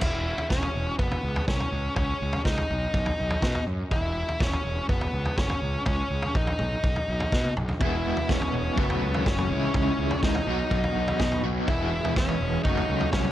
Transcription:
0.00 E1 E4, kick, floor tom, crash
0.38 floor tom
0.50 E1 C#4, kick, snare
0.63 floor tom
0.75 E1
0.99 F#1 B3, kick
1.11 floor tom
1.23 C#2
1.36 floor tom
1.48 C2 C#4, kick, snare, mid tom
1.60 floor tom
1.72 C#2
1.96 C#2 C#4, kick, floor tom
2.22 C#2
2.33 floor tom
2.45 C#2 D#4, kick, snare
2.57 floor tom
2.70 B1
2.94 B1, kick
3.06 floor tom
3.20 B1
3.30 floor tom
3.42 B2, kick, snare, mid tom
3.55 floor tom
3.67 F#2
3.91 E1 E4, kick, floor tom
4.29 floor tom
4.40 E1 C#4, kick, snare
4.53 floor tom
4.65 E1
4.89 F#1 B3, kick
5.01 floor tom
5.13 C#2
5.25 floor tom
5.37 F#1 C#4, kick, snare, mid tom
5.49 floor tom
5.62 C#2
5.86 C#2 C#4, kick, floor tom
6.10 C#2
6.22 floor tom
6.35 A#1 D#4, kick
6.47 floor tom
6.59 B1, mid tom
6.84 B1, kick
6.96 floor tom
7.08 B1
7.20 floor tom
7.32 B2, kick, snare
7.44 high tom
7.57 B1, mid tom
7.69 floor tom
7.80 E1 E2 B2 E3 G#3 B3 E4 G#4 B4 D#5 G#5, kick, floor tom
8.17 floor tom
8.29 E1 C#4, kick, snare
8.41 floor tom
8.53 E1
8.76 F#1 F#2 C#3 F#3 A3 B3 C#4 F#4 C#5 E5 A5, kick
8.90 floor tom
9.02 C#2
9.14 floor tom
9.26 F#1 C#4, kick, snare, mid tom
9.38 floor tom
9.49 C#2 C#3 E3 G#3 C#4 E4 D#5 G#5
9.74 C#2 C#4, kick, floor tom
9.98 C#2
10.11 floor tom
10.23 C#2 D#4, kick, snare
10.35 floor tom
10.46 B1 B2 F#3 B3 D#4 F#4 B5
10.50 F#4
10.71 B1, kick
10.84 floor tom
10.96 B1
11.08 floor tom
11.19 B2, kick, snare, mid tom
11.32 floor tom
11.44 B1 B2 F#3 B3 D#4 F#4
11.68 E1 E2 B2 E3 G#3 B3 E4 G#4 D#5 E5, kick, floor tom
12.05 floor tom
12.16 E1 C#4, kick, snare
12.29 floor tom
12.41 E1
12.63 F#1 F#2 C#3 F#3 A3 C#4 D#4 F#4 A4 C#5 F#5 C#6, kick
12.77 floor tom
12.89 C#2
13.01 floor tom
13.12 C2 C#4, kick, snare, mid tom
13.24 floor tom

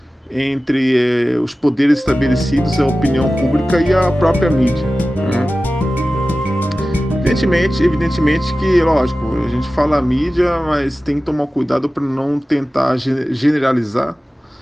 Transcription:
1.92 C5
2.07 C2 D#3 D#5, high conga, claves, maracas
2.24 G3 G4 A#4, high conga
2.40 high conga, maracas
2.56 A1 F3 G3 G4 A4 F5, maracas
2.73 F#3 F#5, high conga, claves, maracas
2.89 G3 G4 A4, high conga, maracas
3.04 D2 E3 E5, high conga, maracas
3.21 E3 F3 F4 A4 E5, high conga, maracas
3.37 D3 D4 D5, high conga, claves, maracas
3.54 F3 F4 A4 F5, high conga
3.70 high conga, maracas
3.85 G1 D3 F3 F4 G4 D5, high conga, claves, maracas
4.02 D3 D4 D5, high conga, maracas
4.18 F3 F4 G4, high conga
4.34 C2, high conga, claves, maracas
4.50 C3 D#3 D#4 C5 D#5, high conga, maracas
4.67 high conga, claves, maracas
4.83 G3 G4 A#4, high conga
5.00 high conga, maracas
5.15 G2 D#3 G3 G4 A#4 D#5, maracas
5.32 F3 F5, high conga, claves, maracas
5.48 G3 G4 A#4 G5, high conga, maracas
5.64 C2 A#3 A#5, high conga, maracas
5.81 G3 C4 G4 A#4 C6, high conga, maracas
5.97 D#3 D#4 D#5, claves, maracas
6.13 G3 G4 A#4, high conga
6.29 high conga, maracas
6.45 G2 G3 G4 A#4, high conga, claves, maracas
6.62 D#3 D#4 D#5, high conga, maracas
6.77 D2 G3 G4 A#4, high conga, maracas
6.94 C2, high conga, claves, maracas
7.10 D#3 D#4 D#5, high conga, maracas
7.26 C2 C3 G3 A#3 C4 D#4 G4 C6, low conga, claves, maracas

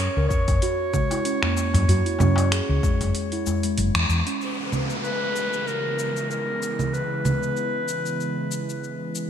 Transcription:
Already playing: C#5
0.00 cabasa
0.17 C#2 A#4
0.29 C#5, kick, darbuka dum, cabasa
0.48 F#1, kick, open hi-hat, darbuka ka, cabasa
0.62 F#4, open hi-hat, cabasa
0.94 G#3, kick, low conga, cabasa
1.11 E4, open hi-hat, darbuka ka, darbuka tek, cabasa
1.25 C#4, open hi-hat, cabasa
1.43 A#3, finger snap, darbuka ka, darbuka dum
1.56 darbuka ka, cabasa
1.74 F#2, open hi-hat, darbuka tek, darbuka dum, cabasa
1.88 F#2 F#4, open hi-hat, cabasa
2.06 E4, open hi-hat
2.19 F#2 C#4, darbuka tek, low conga, cabasa
2.36 open hi-hat, darbuka ka, darbuka tek, cabasa
2.52 G#4, finger snap, open hi-hat, cabasa
2.69 C#2
2.83 G#3, kick, darbuka dum, cabasa
3.01 F#1, open hi-hat, darbuka ka, cabasa
3.15 open hi-hat, cabasa
3.32 E4, open hi-hat
3.46 G#3, darbuka dum, cabasa
3.63 G#3, open hi-hat, cabasa
3.78 F#1, open hi-hat, cabasa
3.95 E2, finger snap, open hi-hat
4.09 E2, cabasa
4.27 C#4, open hi-hat, cabasa
4.40 C#3 E3 G#3 B3 E4, downlifter, cabasa
4.72 low conga, cabasa
4.90 cabasa
5.04 B4, cabasa
5.36 cabasa
5.53 cabasa
5.67 A#4, cabasa
5.99 cabasa
6.16 cabasa
6.31 A#4, cabasa
6.63 cabasa
6.79 low conga, cabasa
6.94 B4, cabasa
7.25 low conga, cabasa
7.43 cabasa
7.57 cabasa
7.88 cabasa
8.06 cabasa
8.20 cabasa
8.52 cabasa
8.69 cabasa
8.84 cabasa
9.15 cabasa

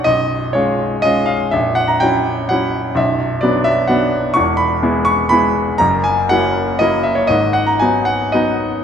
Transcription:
0.04 B0 B1 D#5
0.53 G#3 C#4 F4 C#5
1.02 G#3 C#4 F4 D#5
1.26 F5
1.51 A#0 A#1 E5
1.75 F#5
1.88 A#5
2.00 F#3 C#4 E4 G5
2.49 F#3 C#4 E4 F#5
2.95 B0 B1 E5
3.41 F#3 B3 D4 D5
3.64 E5
3.88 F#3 B3 D4 F#5
4.34 E1 E2 C#6
4.57 B5
4.82 G#3 B3 E4
5.05 C#6
5.29 G#3 B3 E4 B5
5.78 F#1 F#2 A#5
6.04 G#5
6.29 F#3 A#3 E4 F#5
6.79 F#3 A#3 E4 D#5
7.03 E5
7.15 C#5
7.27 G#1 G#2 D#5
7.53 F#5
7.67 A#5
7.79 F#3 B3 D#4 G#5
8.05 F#5
8.32 F#3 B3 D#4 D#5

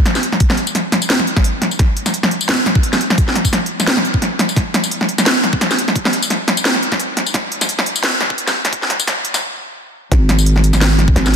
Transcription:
0.06 snare, closed hi-hat
0.15 snare, tambourine
0.23 closed hi-hat
0.32 snare
0.40 kick, closed hi-hat
0.50 snare
0.57 closed hi-hat
0.67 tambourine
0.75 snare, closed hi-hat
0.92 snare, closed hi-hat
1.02 tambourine
1.10 snare, closed hi-hat
1.19 snare
1.27 closed hi-hat
1.36 kick, snare
1.44 closed hi-hat
1.62 snare, closed hi-hat
1.71 tambourine
1.79 kick, snare, closed hi-hat
1.97 closed hi-hat
2.06 snare, tambourine
2.14 closed hi-hat
2.23 snare
2.31 closed hi-hat
2.41 tambourine
2.49 snare, closed hi-hat
2.66 snare, closed hi-hat
2.75 kick
2.83 closed hi-hat
2.93 snare, tambourine
3.01 closed hi-hat
3.10 snare
3.18 kick, closed hi-hat
3.28 snare
3.35 snare, closed hi-hat
3.45 kick, tambourine
3.53 snare, closed hi-hat
3.66 closed hi-hat
3.80 snare, tambourine
3.87 snare, closed hi-hat
3.97 snare
4.05 closed hi-hat
4.14 kick
4.22 snare, closed hi-hat
4.39 snare, closed hi-hat
4.49 tambourine
4.56 kick, snare, closed hi-hat
4.74 snare, closed hi-hat
4.84 tambourine
4.91 closed hi-hat
5.01 snare
5.09 closed hi-hat
5.18 snare, tambourine
5.26 snare, closed hi-hat
5.44 snare, closed hi-hat
5.53 kick
5.61 snare, closed hi-hat
5.71 snare, tambourine
5.79 closed hi-hat
5.88 snare
5.96 kick, closed hi-hat
6.05 snare
6.13 closed hi-hat
6.22 tambourine
6.30 snare, closed hi-hat
6.48 snare, closed hi-hat
6.57 tambourine
6.65 snare, closed hi-hat
6.75 snare
6.83 closed hi-hat
6.92 kick, snare
7.00 closed hi-hat
7.17 snare, closed hi-hat
7.26 tambourine
7.34 kick, snare, closed hi-hat
7.52 closed hi-hat
7.61 snare, tambourine
7.69 closed hi-hat
7.79 snare
7.86 closed hi-hat
7.96 tambourine
8.03 snare, closed hi-hat
8.21 snare
8.30 kick
8.38 closed hi-hat
8.47 snare, tambourine
8.65 snare, closed hi-hat
8.73 kick, closed hi-hat
8.82 snare
8.90 snare, closed hi-hat
9.00 kick, tambourine
9.07 snare, closed hi-hat
9.25 closed hi-hat
9.34 snare, tambourine
10.12 G#1, kick, snare, closed hi-hat
10.29 snare, closed hi-hat
10.39 tambourine
10.46 closed hi-hat
10.56 snare
10.64 closed hi-hat
10.73 snare, tambourine
10.81 snare, closed hi-hat
10.99 snare, closed hi-hat
11.08 kick
11.16 G#1, snare, closed hi-hat
11.26 snare, tambourine

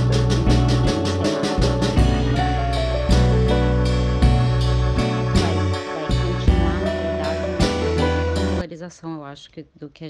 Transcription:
Already playing: B1 C#4 D4 F#4 A4
0.09 D4 A4 C#5, snare
0.30 snare
0.46 B1 B2 A3 D4 F#4 A4 C#5, snare
0.68 snare
0.83 F#2 A3 D4 F#4 A4 C#5, snare
1.05 snare
1.24 D4 A4 C#5 E5, snare
1.43 F#5, snare
1.58 B1, snare
1.62 D4 A4 C#5 A5
1.82 snare
1.96 B1 B2 D3 A3 D4 F#4 G4 B4 D#5 A#5, kick, crash
2.01 C#4
2.34 D4 F#4 A4 C#5 F5, ride
2.39 F#5
2.58 F5
2.73 ride
2.77 E5
2.94 D5
3.09 B1 A3 D4 F#4, snare, ride
3.14 B4
3.32 A4
3.46 B2 A3 D4 F#4, ride
3.50 D4 B4
3.85 ride
4.22 B1 B2 A3 D4 F#4, kick, ride
4.60 ride
4.96 B1 B2 A3 D4 F#4, ride
5.35 F#2 A3 D4 F#4, snare, ride
5.73 ride
6.09 B1, ride
6.47 E2 E3 F#3 G3 B3 D4 E4 F#4 G4 B4, kick, ride
6.82 D#5 E5, ride
7.04 E5
7.23 E5, ride
7.43 D5
7.59 E2 B3 D4 G4 B4, snare, ride
7.82 A4
7.97 E3 B3 D4 G4, ride
8.02 B4
8.35 F#3 G3 D4, ride

